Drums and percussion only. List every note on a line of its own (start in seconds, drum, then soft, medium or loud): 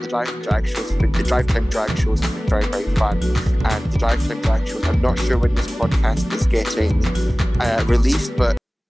0.27 clap medium
0.51 kick loud
0.51 high conga medium
0.76 clap medium
0.76 open hi-hat medium
1.00 kick loud
1.00 mid tom medium
1.15 clap medium
1.15 high conga loud
1.25 open hi-hat medium
1.39 kick medium
1.39 low conga loud
1.49 kick loud
1.49 clap medium
1.49 low conga medium
1.74 open hi-hat medium
1.88 clap medium
1.88 mid tom medium
1.88 high conga loud
1.88 low conga medium
1.99 kick loud
2.13 mid tom medium
2.23 clap loud
2.23 open hi-hat medium
2.23 high conga loud
2.48 kick loud
2.48 high conga medium
2.62 clap medium
2.73 open hi-hat medium
2.97 kick loud
2.97 clap loud
2.97 mid tom medium
3.12 high conga loud
3.22 open hi-hat medium
3.22 high conga medium
3.36 kick medium
3.36 clap medium
3.36 low conga loud
3.46 kick loud
3.46 high conga medium
3.60 low conga loud
3.71 clap loud
3.71 open hi-hat loud
3.71 low conga loud
3.85 kick medium
3.85 mid tom medium
3.95 kick loud
4.10 clap medium
4.20 open hi-hat medium
4.20 mid tom medium
4.44 kick loud
4.44 clap loud
4.44 high conga loud
4.69 open hi-hat medium
4.84 clap medium
4.94 kick loud
4.94 mid tom medium
5.09 high conga loud
5.19 clap loud
5.19 open hi-hat medium
5.33 kick medium
5.33 low conga loud
5.43 kick loud
5.43 low conga loud
5.58 clap medium
5.68 open hi-hat medium
5.82 mid tom medium
5.82 high conga loud
5.82 low conga loud
5.92 kick loud
5.92 clap loud
6.07 mid tom medium
6.17 open hi-hat medium
6.17 high conga loud
6.32 clap medium
6.41 kick loud
6.41 high conga medium
6.66 clap medium
6.66 open hi-hat medium
6.91 kick loud
6.91 mid tom medium
7.05 clap medium
7.05 high conga loud
7.15 open hi-hat medium
7.15 high conga medium
7.30 kick medium
7.30 low conga medium
7.40 kick loud
7.40 clap medium
7.40 high conga loud
7.55 low conga loud
7.64 open hi-hat medium
7.64 high conga medium
7.64 low conga medium
7.79 kick medium
7.79 clap medium
7.79 mid tom medium
7.89 kick loud
8.14 clap medium
8.14 open hi-hat medium
8.14 mid tom medium
8.38 kick loud
8.38 high conga medium